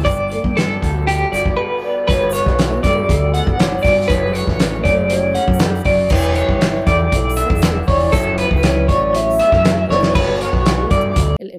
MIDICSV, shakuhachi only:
0, 0, Header, 1, 2, 480
1, 0, Start_track
1, 0, Tempo, 504626
1, 55, Time_signature, 4, 2, 24, 8
1, 10811, End_track
2, 0, Start_track
2, 0, Title_t, "Shakuhachi"
2, 0, Program_c, 0, 77
2, 1739, Note_on_c, 0, 74, 91
2, 1980, Note_off_c, 0, 74, 0
2, 1980, Note_on_c, 0, 74, 97
2, 2014, Note_on_c, 0, 73, 105
2, 2024, Note_off_c, 0, 74, 0
2, 2215, Note_on_c, 0, 71, 97
2, 2229, Note_off_c, 0, 73, 0
2, 2686, Note_off_c, 0, 71, 0
2, 2686, Note_on_c, 0, 71, 74
2, 2721, Note_on_c, 0, 69, 80
2, 2730, Note_off_c, 0, 71, 0
2, 2922, Note_off_c, 0, 69, 0
2, 2928, Note_on_c, 0, 69, 87
2, 3401, Note_on_c, 0, 73, 96
2, 3415, Note_off_c, 0, 69, 0
2, 3635, Note_on_c, 0, 74, 90
2, 3650, Note_off_c, 0, 73, 0
2, 3882, Note_on_c, 0, 73, 95
2, 3896, Note_off_c, 0, 74, 0
2, 4120, Note_on_c, 0, 71, 95
2, 4134, Note_off_c, 0, 73, 0
2, 4604, Note_on_c, 0, 73, 84
2, 4619, Note_off_c, 0, 71, 0
2, 4821, Note_off_c, 0, 73, 0
2, 4827, Note_on_c, 0, 73, 99
2, 5315, Note_on_c, 0, 71, 77
2, 5329, Note_off_c, 0, 73, 0
2, 5346, Note_on_c, 0, 69, 84
2, 5355, Note_off_c, 0, 71, 0
2, 5549, Note_off_c, 0, 69, 0
2, 5555, Note_on_c, 0, 74, 87
2, 5797, Note_on_c, 0, 73, 99
2, 5811, Note_off_c, 0, 74, 0
2, 6033, Note_on_c, 0, 71, 88
2, 6047, Note_off_c, 0, 73, 0
2, 6536, Note_on_c, 0, 69, 78
2, 6551, Note_off_c, 0, 71, 0
2, 6769, Note_off_c, 0, 69, 0
2, 6775, Note_on_c, 0, 69, 86
2, 7271, Note_on_c, 0, 71, 82
2, 7285, Note_off_c, 0, 69, 0
2, 7491, Note_off_c, 0, 71, 0
2, 7496, Note_on_c, 0, 74, 85
2, 7750, Note_on_c, 0, 73, 84
2, 7764, Note_off_c, 0, 74, 0
2, 7981, Note_off_c, 0, 73, 0
2, 8213, Note_on_c, 0, 73, 95
2, 8457, Note_on_c, 0, 74, 95
2, 8471, Note_off_c, 0, 73, 0
2, 8701, Note_on_c, 0, 76, 113
2, 8716, Note_off_c, 0, 74, 0
2, 9408, Note_off_c, 0, 76, 0
2, 9414, Note_on_c, 0, 74, 87
2, 9637, Note_off_c, 0, 74, 0
2, 9655, Note_on_c, 0, 73, 98
2, 9905, Note_on_c, 0, 71, 96
2, 9919, Note_off_c, 0, 73, 0
2, 10372, Note_off_c, 0, 71, 0
2, 10372, Note_on_c, 0, 71, 77
2, 10415, Note_on_c, 0, 69, 84
2, 10424, Note_off_c, 0, 71, 0
2, 10597, Note_off_c, 0, 69, 0
2, 10603, Note_on_c, 0, 71, 76
2, 10647, Note_on_c, 0, 69, 82
2, 10657, Note_off_c, 0, 71, 0
2, 10811, Note_off_c, 0, 69, 0
2, 10811, End_track
0, 0, End_of_file